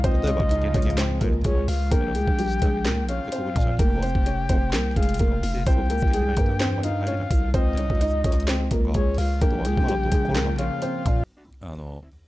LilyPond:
<<
  \new Staff \with { instrumentName = "Soft synth lead" } { \time 4/4 \key bes \dorian \tempo 4 = 128 ees''2 r4 des''8 f''8 | g''2~ g''8 f''4. | g''2~ g''8 f''4. | g''2~ g''8 f''4. |
ees''2 r4 des''8 f''8 | g''2~ g''8 f''4. | }
  \new Staff \with { instrumentName = "Felt piano" } { \time 4/4 \key bes \dorian <c' c''>8 <des' des''>8 <ees' ees''>8 <des' des''>8 <c' c''>8 <bes bes'>8 <aes aes'>8 r8 | <bes bes'>8 <aes aes'>8 <g g'>8 <aes aes'>8 <bes bes'>8 <des' des''>8 <c' c''>8 r8 | <bes bes'>8 <c' c''>8 <des' des''>8 <c' c''>8 <bes bes'>8 <aes aes'>8 <bes bes'>8 r8 | <c' c''>8 <bes bes'>8 <aes aes'>8 <bes bes'>8 <c' c''>8 <ees' ees''>8 <des' des''>8 r8 |
<c' c''>8 <des' des''>8 <ees' ees''>8 <des' des''>8 <c' c''>8 <bes bes'>8 <aes aes'>8 r8 | <bes bes'>8 <aes aes'>8 <g g'>8 <aes aes'>8 <bes bes'>8 <des' des''>8 <c' c''>8 r8 | }
  \new Staff \with { instrumentName = "Analog synth pad" } { \clef bass \time 4/4 \key bes \dorian <des f aes f'>1 | r1 | r1 | r1 |
r1 | <des f bes f'>1 | }
  \new Staff \with { instrumentName = "808-style bass" } { \clef bass \time 4/4 \key bes \dorian des,8 c,16 des,8. des,4 des,8 des,8 des,8 | bes,,8 des,16 bes,,8. bes,,8 des,16. bes,,16. r8. bes,8 | f,,8. f,,8. f,,8 c,8 f,,8 f,,8 f,,8 | c,8 des,16 c,8. g,2 c,8 |
des,8 c,16 des,8. des,4 des,8 des,8 des,8 | bes,,8 des,16 bes,,8. bes,,8 des,16. bes,,16. r8. bes,8 | }
  \new DrumStaff \with { instrumentName = "Drums" } \drummode { \time 4/4 <hh bd>8 hh16 bd16 \tuplet 3/2 { hh16 r16 r16 <hh bd>16 hh16 hh16 } <hc hh sn>8 <hh bd>8 <hh bd>8 hho8 | <hh bd>8 hh16 bd16 hh8 <hh bd>8 <hc hh sn>8 hh8 hh8 <hh bd>8 | <hh bd>8 hh16 bd16 hh8 <hh bd>8 <hc hh sn>8 <hh bd>32 hh32 hh32 hh32 <hh bd>8 hho8 | <hh bd>8 hh16 bd16 hh8 <hh bd>8 <hc hh sn>8 hh8 hh8 <hh bd>8 |
<hh bd>8 hh16 bd16 \tuplet 3/2 { hh16 r16 r16 <hh bd>16 hh16 hh16 } <hc hh sn>8 <hh bd>8 <hh bd>8 hho8 | <hh bd>8 hh16 bd16 hh8 <hh bd>8 <hc hh sn>8 hh8 hh8 <hh bd>8 | }
>>